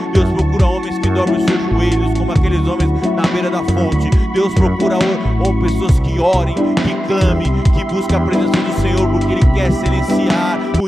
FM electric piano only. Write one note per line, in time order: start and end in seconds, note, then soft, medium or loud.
0.00 1.21 F#3 medium
0.00 1.21 A3 medium
0.00 1.22 C#4 medium
0.00 1.22 E4 medium
1.25 2.97 F#3 medium
1.25 2.98 A3 medium
1.25 2.98 C#4 medium
1.25 2.99 E4 medium
3.02 4.74 F#3 medium
3.02 4.74 A3 medium
3.02 4.75 C#4 medium
3.02 4.75 E4 medium
4.79 5.86 F#3 medium
4.79 5.86 A3 medium
4.79 5.87 C#4 medium
4.79 5.87 E4 medium
6.56 8.27 G3 medium
6.56 8.28 B3 medium
6.56 8.28 D4 medium
6.56 8.29 E4 medium
8.32 10.03 G3 medium
8.32 10.04 B3 medium
8.32 10.04 D4 medium
8.32 10.05 E4 medium
10.08 10.81 G3 medium
10.08 10.81 B3 medium
10.08 10.81 D4 medium
10.08 10.81 E4 medium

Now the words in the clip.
Deus procura homens que dobrem os seus joelhos, como aqueles homens na beira da fonte. Deus procura ou, pessoas que orem, que clamem, que busquem a presença do Senhor, porque Ele quer silenciar o